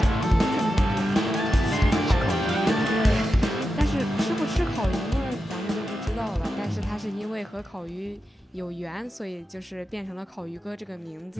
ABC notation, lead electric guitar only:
X:1
M:4/4
L:1/8
Q:1/4=159
K:Glyd
V:1 name="Lead electric guitar"
[CA] A4 z2 a- | a =c' d' a g g a2 | z8 | z8 |
z8 | z8 |]